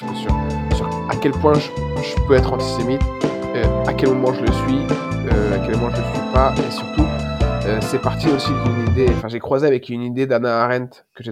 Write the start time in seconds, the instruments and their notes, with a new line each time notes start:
Already playing: grand piano C3 D3 A3 B3 F4, string section A4 A5
0.07 muted clean electric guitar stroke, closed hi-hat
0.29 fingered electric bass D2, clean electric guitar D4 A4 B4, kick, closed hi-hat
0.50 muted clean electric guitar stroke, closed hi-hat
0.70 fingered electric bass E2, clean electric guitar D4 A4 B4, kick, closed hi-hat, muted conga
0.92 closed hi-hat
1.12 muted clean electric guitar stroke, closed hi-hat, muted conga, low conga
1.33 fingered electric bass F2, muted clean electric guitar stroke, closed hi-hat
1.54 string section B4 B5, muted clean electric guitar stroke, muted fingered electric bass stroke, snare, closed hi-hat, high conga
1.76 fingered electric bass D2, closed hi-hat
1.96 clean electric guitar D4 A4 D5, open hi-hat, high conga
2.17 fingered electric bass E1, muted clean electric guitar stroke, kick, closed hi-hat, high conga
2.37 fingered electric bass A1, grand piano C4 G4, string section C5 C6, muted clean electric guitar stroke, kick, closed hi-hat, muted conga
2.59 clean electric guitar E4 G4 C5, closed hi-hat
2.80 muted clean electric guitar stroke, closed hi-hat, muted conga
3.01 muted clean electric guitar stroke, muted fingered electric bass stroke, kick, closed hi-hat
3.21 grand piano G3 E4, snare, closed hi-hat, high conga
3.42 muted clean electric guitar stroke, muted fingered electric bass stroke, closed hi-hat
3.62 fingered electric bass B1, grand piano G3 A3 E4, clean electric guitar E4 G4 C5, kick, closed hi-hat
3.84 muted clean electric guitar stroke, closed hi-hat
4.04 grand piano G3 D4, muted clean electric guitar stroke, closed hi-hat, muted conga
4.26 muted clean electric guitar stroke, closed hi-hat
4.46 fingered electric bass A1, grand piano E3 C4, clean electric guitar E4 G4 C5, string section D5 D6, kick, closed hi-hat, muted conga, low conga
4.68 muted clean electric guitar stroke, closed hi-hat
4.89 clean electric guitar E4 G4 C5, snare, closed hi-hat, high conga
5.11 fingered electric bass A1, closed hi-hat
5.30 fingered electric bass B1, grand piano D3 F3 A3 B3, string section E5 E6, muted clean electric guitar stroke, kick, open hi-hat, high conga
5.51 clean electric guitar F4 A4 D5, closed hi-hat, high conga
5.73 fingered electric bass B1, muted clean electric guitar stroke, closed hi-hat, muted conga
5.94 clean electric guitar F4 A4 D5, closed hi-hat
6.13 grand piano A3 C4, muted clean electric guitar stroke, closed hi-hat, muted conga
6.36 fingered electric bass C2, muted clean electric guitar stroke, kick, closed hi-hat
6.56 snare, closed hi-hat, high conga
6.78 muted clean electric guitar stroke, closed hi-hat
6.98 fingered electric bass D2, clean electric guitar F4 A4 D5, kick, closed hi-hat
7.19 muted clean electric guitar stroke, closed hi-hat
7.40 fingered electric bass B1, horn section D3 B3 F4, clean electric guitar F4 A4 D5, kick, closed hi-hat, muted conga
7.61 closed hi-hat
7.81 horn section D3 B3 F4, muted clean electric guitar stroke, closed hi-hat, muted conga, low conga
8.03 fingered electric bass A1, muted clean electric guitar stroke, closed hi-hat
8.23 horn section D3 B3 F4, string section D5 D6, muted clean electric guitar stroke, muted fingered electric bass stroke, snare, high conga
8.45 fingered electric bass A1, clean electric guitar F4 A4 D5
8.64 muted clean electric guitar stroke, mid tom, high conga
8.86 fingered electric bass E1, muted clean electric guitar stroke, floor tom, high conga
8.99 grand piano B3
9.07 fingered electric bass A1, grand piano E3 C4, string section C5 C6, muted clean electric guitar stroke, kick, crash, muted conga